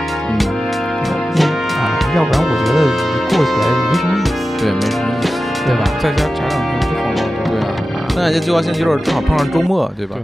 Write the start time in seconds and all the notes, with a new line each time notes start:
Already playing: D#2 D#3 F3 C#4 D#4 F4 G#4 A#4
0.08 closed hi-hat
0.39 G#2 F3 A#3 C4 D#4 F4 G#4 A#4, kick, closed hi-hat
0.44 A#3 C4 F4
0.72 closed hi-hat
1.05 F4, closed hi-hat
1.35 C4 D#4 F4 G#4 A#4, closed hi-hat
1.39 D#4 F4 A#4, snare
1.69 closed hi-hat
2.01 G#4, kick, closed hi-hat
2.32 F2 F3 F#3 C4 D#4 F4 F#4 A4 C5 F#5, kick, closed hi-hat
2.66 closed hi-hat
2.98 closed hi-hat
3.28 C4 D#4 F4 F#4 A4 C5, snare, closed hi-hat
3.62 closed hi-hat
3.94 A#4, closed hi-hat
4.24 F2 D3 A#3 C4 D4 F4 G4 G#4 A#4, kick, closed hi-hat
4.28 D4
4.33 G#4
4.58 closed hi-hat
4.91 F4, closed hi-hat
5.21 G#3 C4 D4 F4 G#4 A#4, snare, closed hi-hat
5.55 closed hi-hat
5.86 G#4, kick, closed hi-hat
6.16 D#2 D#3 G3 C#4 D#4 F4 G4 A4, kick, closed hi-hat
6.20 A#3
6.25 A#4
6.50 closed hi-hat
6.82 kick, closed hi-hat
7.12 C#4 D#4 F4 G4 C5, snare
7.21 C#5
7.45 D#5, high tom
7.61 mid tom
7.77 G5, mid tom
8.09 G#2 G#3 C4 D#4 G4 G#4 A#4, kick, closed hi-hat
8.42 closed hi-hat
8.67 D#4
8.74 C4, closed hi-hat
8.99 F4
9.05 C2 C3 F#3 C4 D#4 F#4 G#4 C5, snare, closed hi-hat
9.32 E4
9.38 F4, closed hi-hat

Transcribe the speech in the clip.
嗯，我不是啊，要不然我觉得你过起来没什么意思。对，没什么意思，对吧？在家宅两天不好吗？对吧？对啊，圣诞节最高兴就是正好碰上周末，对吧？